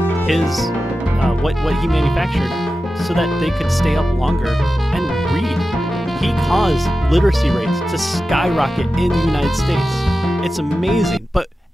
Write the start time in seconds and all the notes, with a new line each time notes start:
Already playing: F2 F3 F4 F5
0.09 G3 C4 A4, cowbell, high conga, low agogo, claves
0.25 A3 C4 G4 A4 C5, high conga
0.41 F3 F4 F5, cowbell, high bongo, high conga, low agogo
0.57 A#1 A#3 C4 D4 F4 A#4 C5, cowbell, high bongo, high conga, low agogo, claves
0.74 G3, cowbell, high bongo, high conga
0.90 A#3 A#4 C5, low bongo, high conga, high timbale, low agogo
1.00 high timbale
1.06 F1 F3, cowbell, low bongo, high conga, low agogo
1.11 low timbale
1.21 F3 F4 F5, cowbell, low bongo, high conga, low timbale, low agogo, claves
1.38 F3 F4 F5, cowbell, high conga, low agogo
1.54 G#4, high conga
1.70 A3 A4 A5, cowbell, high conga, low agogo
1.87 C2 F4 E5 E6
2.02 cowbell, high conga, low conga, low agogo
2.19 A#3 A#4 A#5, high conga, low conga
2.34 F2 G#4, cowbell, high conga, low timbale, low agogo
2.50 F3 F4 F5, cowbell, high conga, low agogo
2.67 cowbell, high conga, low agogo
2.83 A3 G#4 C5 G5, high conga
2.99 cowbell, high conga, low agogo
3.14 A#1 F3 F4 C5 F5, cowbell, high conga, low agogo
3.31 cowbell, high conga
3.47 G1 C4 C5 D5 C6, high conga, low agogo
3.63 F1 A#3 A#4 A#5, cowbell, high conga, low agogo
3.79 cowbell, high conga, low agogo
3.95 F3 F4 F5, cowbell, high conga, low agogo
4.12 high conga
4.27 A3 A4 A5, cowbell, high conga, low agogo
4.44 C2 E4 D#5 E5 E6
4.60 C5, cowbell, high conga, low conga, low agogo
4.76 A#3 G#4 A#4 A#5, high conga
4.92 F2 C5, cowbell, high conga, low timbale, low agogo
5.08 F3 F4 B4 F5, cowbell, high conga, low agogo
5.24 A#4, cowbell, low agogo
5.40 A3 D#4 A4 A5, high conga
5.56 G#4, cowbell, high conga, low agogo
5.72 A#1 F3 F4 F5, cowbell, high bongo, high conga, low agogo
5.84 high bongo
5.89 A#3, cowbell, high conga
5.95 high bongo
6.05 C4 F4 C5 C6, low bongo, high conga, low agogo
6.16 low bongo
6.21 F1 A#3 F4 A#4 A#5, cowbell, low conga, low agogo
6.26 low bongo
6.37 cowbell, low bongo, low conga, low agogo
6.47 low bongo
6.52 F3 F4 F5, cowbell, high conga, low agogo
6.69 high conga
6.85 A3 A4 A5, cowbell, high conga, low agogo
7.00 C2 E4 E5 E6
7.17 cowbell, high conga, low conga, low agogo
7.33 A#3 A#4 D5 A#5, high conga
7.49 F2, cowbell, high conga, low timbale, low agogo
7.65 F3 F4 C5 F5, cowbell, high conga, low agogo
7.81 A4, cowbell, low agogo
7.98 A3 G4 A4 A5, high conga
8.13 F4, cowbell, high conga, low agogo
8.29 A#1 F3 D4 F4 F5, cowbell, low agogo
8.46 A#3, cowbell, high conga
8.61 C4 C5 C6, high conga, low agogo
8.78 F1 A#3 A#4 A#5, cowbell, high conga, low timbale, low agogo
8.94 cowbell, high conga, low agogo
9.10 F3 F4 C5 F5, cowbell, high conga, low agogo
9.26 G#4, high conga
9.42 A3 A4 C5 A5, cowbell, high conga, low agogo
9.58 C2 E4 G#4 E5 E6
9.74 G4, cowbell, high conga, low conga, low agogo
9.91 A#3 A#4 A#5, high conga
10.06 F2, cowbell, high conga, low agogo
10.23 F3 F4 F5, cowbell, high conga, low agogo
10.38 cowbell, high conga, low agogo
10.55 A3 A4 A5, high conga
10.71 cowbell, high conga, high timbale, low agogo
10.82 high timbale
10.87 A#1 F3 F4 F5, cowbell, high conga, low agogo
10.92 high timbale
11.03 F5, cowbell, high conga, low timbale
11.14 low timbale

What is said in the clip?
his uh, what what he manufactured so that they could stay up longer and read. He caused literacy rates to skyrocket in the United States. It's amazing, but